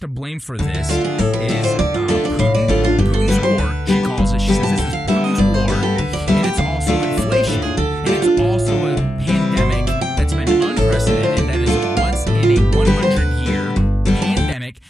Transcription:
0.59 D2 D3
0.74 E4
0.89 D3 A3 D4 F4
1.04 G#4
1.18 A1 A2 A4
1.33 B4
1.49 D3 A3 D4 F4 A4
1.64 C5
1.79 D2 D3 D5
1.94 F4
2.08 D3 A3 D4 F4 A4
2.24 D4 F4 D5
2.39 B1 A2 F5
2.54 D5
2.68 A1 D3 A3 D4 F4 A4
2.83 D4 F4
2.98 G1 G2 G4
3.14 A4
3.28 D3 G3 B3 G4 B4
3.43 B3 G4 C5
3.58 D2 D3 B4
3.87 D3 G3 B3 G4
4.03 B3 G4
4.18 G1 G2
4.47 D3 G3 B3 G4
4.63 B3 G4 A5
4.78 D2 D3 G5
4.93 F5
5.07 D3 G3 B3 G4 E5
5.24 D#5
5.38 G1 G2 D5
5.54 C5
5.68 D3 G3 B3 G4 B4
5.83 B3 G4 A4
5.98 D2 D3 B4
6.13 D5
6.27 D3 G3 B3 G4 E5
6.43 B3 G4 G5
6.57 D2 D3 F5
6.87 D3 A3 D4 F4
7.03 E5
7.17 A1 A2 D5
7.32 C5
7.47 D3 A3 D4 F4 B4
7.62 D4 F4 G#4
7.77 D2 D3 A4
8.06 D3 A3 D4 F4 G4
8.22 D4 F4
8.37 A1 A2
8.66 D3 A3 D4 F4
8.97 C2 C3
9.27 E3 G3 C4 E4
9.57 G1 B2 C5
9.72 D5
9.87 C3 E5
10.01 G5
10.17 D2 D3
10.32 E4
10.47 D3 A3 D4 F4
10.62 D4 F4 G#4
10.76 A1 A2 A4
10.92 B4
11.06 D3 A3 D4 F4 A4
11.23 C5
11.37 D2 D3 D5
11.53 F4
11.66 D3 A3 D4 F4 A4
11.82 D5
11.97 B1 B2 F5
12.13 D5
12.26 A1 A2 A4
12.43 F4
12.56 G1 G2 G4
12.72 A4
12.85 D3 G3 B3 G4 B4
13.01 B3 G4 C5
13.16 D2 D3 B4
13.46 D3 G3 B3 G4
13.76 G1 G2
14.05 D3 G3 B3 G4
14.22 B3 G4 A5
14.36 D2 D3 G5

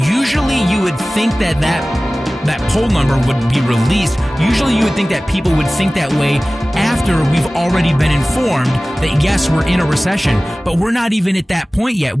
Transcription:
Already playing: C3 G3 A#3 D4 E4
0.03 closed hi-hat
0.23 closed hi-hat
0.34 D2 A3 C4 D4 F4, kick, closed hi-hat
0.54 A3 F4 C5, closed hi-hat
0.66 F3 D4 A4, closed hi-hat
0.86 closed hi-hat
0.98 A3 C4 D4 F4, snare, closed hi-hat
1.18 closed hi-hat
1.31 kick, closed hi-hat
1.50 kick, closed hi-hat
1.62 D#2 G3 A#3 C4 D#4 F4 A#4, closed hi-hat
1.82 closed hi-hat
1.94 C2, kick, closed hi-hat
2.14 closed hi-hat
2.26 snare, closed hi-hat
2.46 closed hi-hat
2.58 A#1 A#2 G3 C4 D4 F4, closed hi-hat
2.78 closed hi-hat
2.90 A#2 G3 C4 D4 F4, kick, closed hi-hat
3.10 closed hi-hat
3.22 A#3 G4 D5, closed hi-hat
3.41 closed hi-hat
3.54 A#2 G3 C4 D4 F4 C5, snare, closed hi-hat
3.73 closed hi-hat
3.86 kick, closed hi-hat
4.05 kick, closed hi-hat
4.18 C2 C3 G3 A#3 D4 E4, kick, closed hi-hat
4.37 G3 E4 A#4, closed hi-hat
4.49 D2, kick, closed hi-hat
4.69 E3 C4 G4, closed hi-hat
4.81 E3 C4 G4, snare, closed hi-hat
5.01 closed hi-hat
5.14 closed hi-hat
5.33 closed hi-hat
5.45 D2 A3 C4 D4 F4, kick, closed hi-hat
5.65 closed hi-hat
5.78 closed hi-hat
5.97 closed hi-hat
6.09 A3 C4 D4 F4, snare, closed hi-hat
6.29 closed hi-hat
6.42 kick, closed hi-hat
6.60 kick, closed hi-hat
6.72 D#2 G3 A#3 C4 F4, closed hi-hat
6.92 closed hi-hat
7.04 C2, kick, closed hi-hat
7.25 closed hi-hat
7.36 snare, closed hi-hat
7.56 closed hi-hat
7.69 A#1 A#2 G3 C4 D4 F4, closed hi-hat
7.89 closed hi-hat
8.01 A#2 G3 C4 D4 F4, kick, closed hi-hat
8.20 closed hi-hat
8.33 closed hi-hat
8.52 closed hi-hat
8.65 A#2 G3 C4 D4 F4, snare, closed hi-hat
8.84 closed hi-hat
8.97 kick, closed hi-hat
9.16 kick, closed hi-hat
9.28 C2 C3 G3 A#3 D4 E4, kick, closed hi-hat
9.48 closed hi-hat
9.60 D2, kick, closed hi-hat
9.80 closed hi-hat
9.92 snare, closed hi-hat
10.12 closed hi-hat
10.24 A#1 D3 G3 A#3 C4 D4 F4 G4, kick, snare

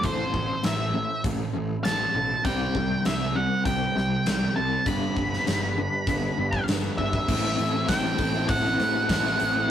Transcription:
0.03 A1 A2 E3 A3 E4 A4 C5, kick, closed hi-hat
0.33 A1 A2 E3, kick
0.63 A1 A2 E3 E5, snare, closed hi-hat
0.94 A2 E3
1.24 A1 A2 E3, kick, closed hi-hat
1.53 A1 A2 E3
1.83 A1 A2 E3 A5, snare, closed hi-hat
2.14 B1 A2 E3
2.44 C2 C3 G3 C4 E4 G4 C5 G5, kick, closed hi-hat
2.75 C2 C3 G3, kick
3.05 C2 C3 G3 E5, snare, closed hi-hat, tambourine
3.35 C3 G3 F#5
3.65 C2 C3 G3 G5, kick, closed hi-hat
3.96 C2 C3 G3, snare
4.26 C2 C3 G3, snare, closed hi-hat, tambourine
4.56 C2 C3 G3 A5
4.86 G1 G2 D3 G3 D4 G4 B4 B5, kick, closed hi-hat
5.16 G1 G2 D3, kick
5.33 snare
5.46 G1 G2 D3, snare, closed hi-hat, tambourine
5.78 G2 D3
6.07 G1 G2 D3, kick, closed hi-hat
6.38 G1 G2 D3
6.53 kick
6.68 G1 G2 D3, snare, closed hi-hat, tambourine
6.98 G1 G2 D3 E5, kick
7.13 kick
7.28 A1 A2 E3 A3 C4 E4 A4, kick, crash
7.45 snare
7.58 A1 E3 A3 C4 E4, open hi-hat
7.73 A3 C4 E4
7.88 A1 A2 E3 A3 C4 E4 G5, kick, snare, open hi-hat, tambourine
8.18 A1 E3 A3 C4 E4, muted overdriven electric guitar stroke, kick, open hi-hat
8.23 A2
8.34 A3 C4 E4
8.49 A1 F#5, kick, open hi-hat
8.65 A3 C4 E4
8.80 A2 E3 A3 C4 E4, snare, open hi-hat
9.09 A1 A2 E3 A3 C4 E4, kick, snare, open hi-hat, tambourine
9.23 A3 C4 E4
9.39 A1 E3 A3 C4 E4, open hi-hat
9.54 A3 C4 E4

